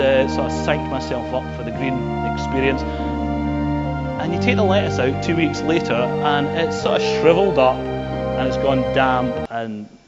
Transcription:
Already playing: D#2 D#3 A#3 D#4 G4 A#4 D#5 G5 A#5
0.11 D#4 A#4 D#5
0.31 D#5
0.52 A#3 D#4 G4 D#5 G5
0.73 D#5
0.93 A#4 G5
1.13 D#5
1.34 D#5 G5
1.54 D#5
1.73 D2 D3 F4 C5 F5 A#5
1.95 D5
2.15 C4 F5
2.36 D5
2.55 D#4 A#4 C5 D#5
2.77 D5
2.97 A#3 C4 D4 F4 C5 D5 F5 A#5
3.18 D5
3.39 C5 F5
3.61 D5
3.81 C4 C5 F5
4.04 D5
4.24 G1 G2 G4 A#4 D5 F5 G5
4.47 F5
4.68 A#3 G5
4.90 F5
5.11 F4 D5 F5
5.33 F5
5.54 A#3 D4 F4 A#4 G5 A#5
5.75 F5
5.96 D5
6.18 F5
6.39 A#4 G5
6.60 F5
6.80 C2 C3 A4 D#5 G5 A5
7.03 G5
7.23 A#3 D#5
7.45 G5
7.67 G4 D#5 G5
7.90 G5
8.10 A#3 D#4 G4 A#4 C5 D#5 C6
8.32 G5
8.52 D#5
8.74 G5
8.93 A#4 D#5
9.14 G5
9.34 D#2 D#3 A#4 D#5 G5 A#5

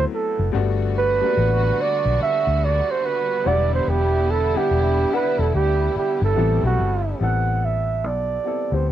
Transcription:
Already playing: F#3 A3 B3 C4 E4
0.14 A4
0.39 F#1
0.52 G1 D3 G3 A3 B3 D4 F#4
0.98 B4
1.21 G3 A3 A#3 D4 F#4
1.29 B3
1.37 A1
1.82 D5
2.06 B1
2.21 E5, muted fingered electric bass stroke
2.47 D2
2.65 D5
2.91 C5
3.06 B4
3.44 E1 D3 F#3 B3 D4 E4 D5 F#5
3.51 G3
3.74 C5
3.87 E1 G4
4.30 A4
4.54 G3 B3 D4 E4 G4 F#5
4.71 E1
5.11 G3 B3 D4 E4 B4 F#5
5.39 E1 A4
5.54 D2 G4
5.96 G4, muted fingered electric bass stroke
6.21 G1 A4
6.36 A1 C3 G3 A3 B3 C4 E4 A4
6.63 B1 F#4
6.79 G1
7.19 A1 G3 B3 C4 E4 A4 F#5
7.65 E5
8.04 B1 D5
8.44 G3 B3 C4 E4 A4
8.71 D2 G3 B3 C4 E4 G4 C5

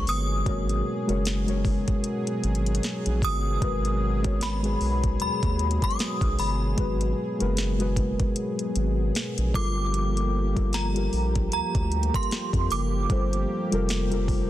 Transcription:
Already playing: B2 F#3 G#3 A#3 F#4 G#4 C#5
0.07 G1 D#6, open hi-hat
0.45 G#1 G#3 F#4 A#4 C#5, kick, closed hi-hat
0.69 closed hi-hat
1.07 F#1 G#3 F#4 A#4 C#5, closed hi-hat
1.25 snare, closed hi-hat
1.46 G#3 F#4 A#4 C#5, closed hi-hat
1.65 kick, open hi-hat
1.88 kick, closed hi-hat
2.04 closed hi-hat
2.27 closed hi-hat
2.44 G#1, closed hi-hat
2.55 closed hi-hat
2.66 closed hi-hat
2.75 closed hi-hat
2.83 snare, closed hi-hat
3.06 A#1, closed hi-hat
3.22 G1 D#6, kick, open hi-hat
3.60 G#1 G#3 F#4 A#4 B4, kick, closed hi-hat
3.85 closed hi-hat
4.22 G#3 F#4 A#4 C#5, kick, closed hi-hat
4.41 B5, snare, closed hi-hat
4.62 G#3 F#4 G#4 B4, closed hi-hat
4.81 B1, open hi-hat
5.04 kick, closed hi-hat
5.20 D#2 B5, closed hi-hat
5.43 D#2, kick, closed hi-hat
5.59 closed hi-hat
5.71 closed hi-hat
5.82 D#6, kick, closed hi-hat
5.90 closed hi-hat
5.99 snare, closed hi-hat
6.21 B1, kick, closed hi-hat
6.39 G1 B5, open hi-hat
6.76 G#1 G#3 F#4 G#4 B4, kick, closed hi-hat
7.01 closed hi-hat
7.39 F#1 G#3 F#4 A#4 B4, closed hi-hat
7.57 snare, closed hi-hat
7.78 G#3 F#4 G#4 B4, closed hi-hat
7.96 kick, closed hi-hat
8.20 kick, closed hi-hat
8.36 closed hi-hat
8.59 closed hi-hat
8.76 G#1, closed hi-hat
9.15 snare, closed hi-hat
9.38 A#1, closed hi-hat
9.53 G1 F3 G3 A#3 F4 G4 A4 A#4 D6, kick, open hi-hat
9.94 closed hi-hat
10.17 closed hi-hat
10.54 G3 F4 A4 A#4, kick, closed hi-hat
10.73 A#5, snare, closed hi-hat
10.94 G3 F4 G4 A#4, closed hi-hat
11.13 A#1, open hi-hat
11.35 kick, closed hi-hat
11.52 D2 A#5, closed hi-hat
11.75 D2, kick, closed hi-hat
11.92 closed hi-hat
12.03 closed hi-hat
12.14 C6, kick, closed hi-hat
12.23 closed hi-hat
12.31 snare, closed hi-hat
12.53 F2, kick, closed hi-hat
12.71 F#1 D6, open hi-hat
13.08 G1 G3 F4 A4 C5, kick, closed hi-hat
13.33 closed hi-hat
13.70 F1 G3 F4 A4 A#4, closed hi-hat
13.89 snare, closed hi-hat
14.10 G3 F4 A4 A#4, closed hi-hat
14.28 kick, open hi-hat

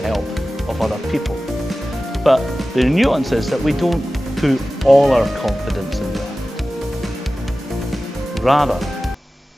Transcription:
Already playing: D#3 A#3 G4 A#4
0.03 D#2 D#4, closed hi-hat
0.15 D#2 G3 A#3 D#4 G4 C5, kick, closed hi-hat
0.26 closed hi-hat
0.37 D#2 F4, kick, closed hi-hat
0.48 D#4, closed hi-hat
0.59 D#2, kick, closed hi-hat
0.70 D#2 C4, closed hi-hat
0.81 D#2 D4 G#4, snare
0.92 closed hi-hat
1.03 D#2 D#4 A#4, closed hi-hat
1.15 D4, closed hi-hat
1.26 A#1 F3 A#3 D4 F4 A#4, kick, closed hi-hat
1.37 closed hi-hat
1.48 A#1 F3 A#3 D4 F4 D5, closed hi-hat
1.59 A#1 D4, closed hi-hat
1.70 snare
1.81 A#1 F4, closed hi-hat
1.92 A#1 F3 A#3 D4 F4 F5, closed hi-hat
2.03 closed hi-hat
2.15 A#1 G4, kick, closed hi-hat
2.26 F4, closed hi-hat
2.37 A#1 A#4, closed hi-hat
2.48 A#1 C4, closed hi-hat
2.59 A#1 D4, snare
2.70 closed hi-hat
2.81 A#1 D#4 G#4, kick, closed hi-hat
2.93 D4, closed hi-hat
3.03 G#1 F3 G#3 C4 F4, kick, closed hi-hat
3.15 closed hi-hat
3.26 G#1 F3 G#3 C4 F4, closed hi-hat
3.37 G#1 C4, closed hi-hat
3.48 snare
3.59 G#1 D#4, closed hi-hat
3.70 G#1 F3 G#3 C4 D#4 F4, closed hi-hat
3.81 closed hi-hat
3.92 G#1 F4, kick, closed hi-hat
4.04 D#4, closed hi-hat
4.15 G#1, kick, closed hi-hat
4.26 G#1 C4, closed hi-hat
4.37 G#1 D4, snare
4.48 closed hi-hat
4.59 G#1 D#4, closed hi-hat
4.70 D4, closed hi-hat
4.81 G#1 D#3 G#3 C4 D#4 C5, kick, crash
4.92 closed hi-hat
5.03 G#1 D#5, closed hi-hat
5.15 G#1, closed hi-hat
5.25 G#1, snare
5.37 closed hi-hat
5.48 G#1, kick, closed hi-hat
5.59 G#1, closed hi-hat
5.70 G#1 D5, kick, closed hi-hat
5.81 closed hi-hat
5.92 G#1 D#3 G#3 C4 D#4 C5, kick, closed hi-hat
6.04 G#1, closed hi-hat
6.15 G#1 C5, snare
6.26 closed hi-hat
6.37 G#1 A#4, closed hi-hat
6.48 closed hi-hat
6.59 A#1 F3 A#3 D4 F4, kick, closed hi-hat
6.70 closed hi-hat
6.81 A#1, closed hi-hat
6.92 A#1, closed hi-hat
7.03 A#1, snare
7.15 closed hi-hat
7.26 A#1, kick, closed hi-hat
7.37 A#1, closed hi-hat
7.48 A#1, kick, closed hi-hat
7.59 closed hi-hat
7.70 A#1 F3 A#3 D4 F4, closed hi-hat
7.81 A#1, closed hi-hat
7.92 A#1, snare
8.03 closed hi-hat
8.15 G1 C5, closed hi-hat
8.26 closed hi-hat
8.37 F1 F3 G#3 C4 F4 G#4, kick, closed hi-hat
8.48 closed hi-hat
8.59 F1, closed hi-hat
8.70 F1, closed hi-hat
8.81 F1 G5, snare
8.93 closed hi-hat
9.04 F1, kick, closed hi-hat

